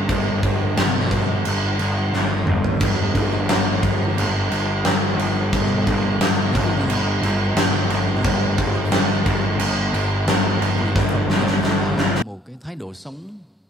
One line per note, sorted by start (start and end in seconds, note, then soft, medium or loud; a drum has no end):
0.09 0.41 G1 loud
0.09 kick loud
0.09 crash medium
0.43 0.75 G1 medium
0.43 kick medium
0.43 crash medium
0.77 1.09 G1 loud
0.77 snare loud
0.77 crash medium
1.11 1.43 G1 medium
1.11 kick medium
1.11 crash medium
1.45 1.77 G1 loud
1.45 crash medium
1.79 2.11 G1 loud
1.79 crash medium
2.14 2.45 G1 medium
2.14 snare medium
2.47 2.79 G1 medium
2.47 mid tom medium
2.64 floor tom medium
2.80 3.13 G1 loud
2.80 kick loud
2.80 crash medium
3.15 3.47 G1 medium
3.15 kick medium
3.15 crash medium
3.49 3.81 G1 loud
3.49 snare loud
3.49 crash medium
3.83 4.15 G1 medium
3.83 kick medium
3.83 crash medium
4.17 4.49 G1 medium
4.17 crash medium
4.51 4.83 G1 medium
4.51 crash medium
4.85 5.17 G1 medium
4.85 snare loud
4.85 crash medium
5.18 5.50 G1 medium
5.18 crash medium
5.53 5.85 G1 loud
5.53 kick loud
5.53 crash medium
5.87 6.19 G1 medium
5.87 kick medium
5.87 crash medium
6.19 6.52 G1 medium
6.19 snare loud
6.19 crash medium
6.55 6.86 G1 medium
6.55 kick medium
6.55 crash medium
6.86 7.19 G1 medium
6.86 crash medium
7.22 7.54 G1 medium
7.22 crash medium
7.55 7.88 G1 loud
7.55 snare loud
7.55 crash medium
7.90 8.22 G1 medium
7.90 crash medium
8.24 8.56 G1 medium
8.24 kick loud
8.24 crash medium
8.58 8.90 G1 medium
8.58 kick medium
8.58 crash medium
8.92 9.24 G1 medium
8.92 snare loud
8.92 crash medium
9.26 9.58 G1 medium
9.26 kick medium
9.26 crash medium
9.58 9.91 G1 loud
9.58 crash medium
9.93 10.26 G1 medium
9.93 crash medium
10.27 10.60 G1 medium
10.27 snare loud
10.27 crash medium
10.61 10.93 G1 medium
10.61 crash medium
10.95 11.28 G1 loud
10.95 kick loud
10.95 snare medium
11.28 11.61 G1 medium
11.28 snare medium
11.47 snare medium
11.62 11.95 G1 medium
11.62 snare medium
11.97 12.22 G1 medium
11.97 snare medium
12.15 snare medium